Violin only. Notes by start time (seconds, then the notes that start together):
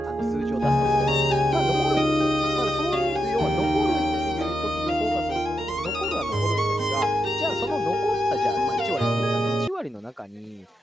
0.62 G#5
1.08 A#5
1.32 G#5
1.53 G5
1.96 D#5
2.93 F5
3.16 G#5
3.39 G5
4.41 D#5
4.89 F5
5.31 G5
5.45 G#5
5.58 A#5
5.68 C6
5.78 C#6
5.85 F6
5.94 D#6
6.03 F6
6.11 D#6
6.23 C#6
6.32 C6
6.58 C#6
6.79 C6
7.02 G#5
7.26 A#5
7.70 G#5
8.80 F5
9.00 D#5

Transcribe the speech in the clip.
あの数字を出すとすれば。まあ残るんですよ。まだそういう、要は残るっていう時にフォーカスを置いた時に残るは残るんですが、じゃあその残ったじゃあ、まあ1割って言ったんで、1割の中に